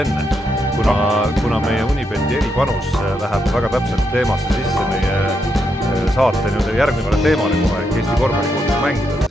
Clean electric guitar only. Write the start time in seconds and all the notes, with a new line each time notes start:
0.19 muted clean electric guitar stroke
0.32 muted clean electric guitar stroke
0.45 A#4 D5 G5
0.57 A#4 D5 G5
0.72 muted clean electric guitar stroke
0.84 muted clean electric guitar stroke
0.97 A#4 D5 G5
1.10 A#4 D5 G5
1.24 muted clean electric guitar stroke
1.50 muted clean electric guitar stroke
1.62 A#4 D5 G5
1.77 muted clean electric guitar stroke
1.88 muted clean electric guitar stroke
2.02 muted clean electric guitar stroke
2.14 A#4 D5 G5
2.28 muted clean electric guitar stroke
2.54 muted clean electric guitar stroke
2.67 A#4 D5 G5
2.81 muted clean electric guitar stroke
2.94 F4 A#4 D5
3.08 muted clean electric guitar stroke
3.20 muted clean electric guitar stroke
3.33 F4 A#4 F5
3.46 muted clean electric guitar stroke
3.60 muted clean electric guitar stroke
3.86 muted clean electric guitar stroke
3.98 muted clean electric guitar stroke
4.12 muted clean electric guitar stroke
4.38 muted clean electric guitar stroke
4.51 muted clean electric guitar stroke
4.64 F4 A#4 D5
4.76 F4 A#4 D5
4.90 muted clean electric guitar stroke
5.02 muted clean electric guitar stroke
5.16 F4 A#4 D5
5.29 F4 A#4 D5
5.43 muted clean electric guitar stroke
5.69 muted clean electric guitar stroke
5.80 F4 A#4 D5
5.94 muted clean electric guitar stroke
6.07 muted clean electric guitar stroke
6.21 muted clean electric guitar stroke
6.33 F4 A#4 D5
6.47 muted clean electric guitar stroke
6.73 muted clean electric guitar stroke
6.85 F4 A#4 D5
6.99 muted clean electric guitar stroke
7.11 D#4 G#4 C5
7.37 D#4 G#4 C5
7.52 D#4 G#4
7.64 muted clean electric guitar stroke
7.77 D#4 G#4 C5
7.90 F4 G#4 D5
8.04 muted clean electric guitar stroke
8.15 muted clean electric guitar stroke
8.29 F4 G#4 D5
8.41 F4 G#4 D5
8.55 muted clean electric guitar stroke
8.67 F4 G#4 F5
8.82 muted clean electric guitar stroke
8.94 muted clean electric guitar stroke
9.08 F4 G#4 D5
9.20 G4 C5 D#5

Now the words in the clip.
enne, kuna ah., kuna meie Unibeti eripanus äh, läheb väga täpselt teemasse sisse meie äh, saate nii-öelda järgnevale teemale kohe ehk Eesti korvpallikoondise mängudele,